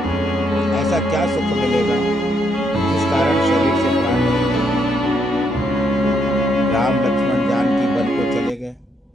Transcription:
<<
  \new Staff \with { instrumentName = "Violin" } { \time 6/8 \key cis \phrygian \tempo 4. = 44 gis'8 a'8 gis'2 | a'8 b'8 cis''8 b'8 a'8 fis'8 | eis'4. eis'8 fis'8 gis'8 | }
  \new Staff \with { instrumentName = "Viola" } { \time 6/8 \key cis \phrygian cis'4. gis4~ gis16 cis'16 | e'4. d'4. | cis'2~ cis'8 eis'8 | }
  \new Staff \with { instrumentName = "Grand piano" } { \time 6/8 \key cis \phrygian eis,8 gis8 cis'8 gis'8 cis'8 gis8 | fis,8 a8 <cis' fis'>8 b,,8 a8 <d' fis'>8 | cis,8 gis8 cis'8 eis'8 cis'8 gis8 | }
  \new Staff \with { instrumentName = "Cello" } { \time 6/8 \key cis \phrygian gis4. eis4~ eis16 a16 | cis'4. b4. | gis2~ gis8 cis'8 | }
>>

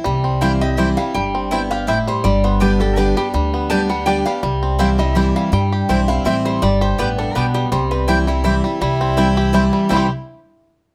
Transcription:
<<
  \new Staff \with { instrumentName = "Resonator guitar played with a steel bar" } { \time 3/4 \key c \major \tempo 4 = 164 r4 f''8 ees''8 e''8 f''8 | g''4. f''8 e''8 c''8 | d''8 c''8 b'8 a'8 b'8 g'8 | r4 a''8 fis''8 g''8 f''8 |
r4 f''8 ees''8 e''8 f''8 | g''4. f''8 e''8 c''8 | d''8 c''8 b'8 a'8 b'8 g'8 | c''8 b'8 g'8 e'4 r8 |
r2. | e'8 r2 r8 | }
  \new Staff \with { instrumentName = "Mandolin" } { \time 3/4 \key c \major r4 <c' e' c'' g''>16 r8. <c' e' c'' g''>16 r8. | r4 <c' e' c'' g''>16 r8. <c' e' c'' g''>16 r8. | r4 <b g' d'' g''>16 r8. <b g' d'' g''>16 r8. | r4 <b g' d'' g''>16 r8. <b g' d'' g''>16 r8. |
r4 <c' e' c'' g''>16 r8. <c' e' c'' g''>16 r8. | r4 <c' e' c'' g''>16 r8. <c' e' c'' g''>16 r8. | r4 <b g' d'' g''>16 r8. <b g' d'' g''>16 r8. | r4 <c' e' c'' g''>16 r8. <c' e' c'' g''>16 r8. |
r4 <c' e' c'' g''>16 r8. <c' e' c'' g''>16 r8. | <c' e' c'' g''>8 r2 r8 | }
  \new Staff \with { instrumentName = "Fiddle" } { \time 3/4 \key c \major r2. | r2. | r2. | r2. |
r2. | r2. | r2. | r2. |
e'2. | e'8 r2 r8 | }
  \new Staff \with { instrumentName = "Five-string banjo" } { \time 3/4 \key c \major g8 c'8 e'8 g'8 e'8 g8 | g8 c'8 e'8 g'8 e'8 g8 | g8 b8 d'8 g'8 d'8 g8 | g8 b8 d'8 g8 d'8 g8 |
g8 c'8 e'8 g8 e'8 g8 | g8 g'8 c'8 e'8 c'8 g8 | g8 g'8 b8 d'8 b8 g8 | g8 c'8 e'8 g8 e'8 g8 |
g8 c'8 e'8 g'8 e'8 g8 | <g c' e' g'>8 r2 r8 | }
  \new Staff \with { instrumentName = "Steel-string acoustic guitar" } { \time 3/4 \key c \major << { r4 <e g c' e'>8 <c' e'>8 <e g c' e'>8 <c' e'>8 | r2. | r4 <d g b g'>8 <b g'>8 <d g b g'>8 <b g'>8 | r4 <d g b g'>8 <b g'>8 <d g b g'>8 <b g'>8 |
r4 <e g c' e'>8 <c' e'>8 <e g c' e'>4 | r4 <e g c' e'>8 <c' e'>8 <e g c' e'>4 | r2. | r4 <e g c' e'>8 <c' e'>8 <e g c' e'>8 <c' e'>8 |
r4 <e g c' e'>4 <e g c' e'>4 | <c e g c' e'>8 r2 r8 | } \\ { c2 r4 | g,4 b4 a,4 | g,2 r4 | d2 r4 |
c2 r4 | g,2 r4 | g,4 a,4 b,4 | c2 r4 |
c2 r4 | r2. | } >> }
  \new Staff \with { instrumentName = "Upright bass" } { \clef bass \time 3/4 \key c \major c,2. | g,,2. | g,,2. | d,2. |
c,2. | g,4 b,,4 a,,4 | g,,4 a,,4 b,,4 | c,2. |
c,2. | c,8 r2 r8 | }
>>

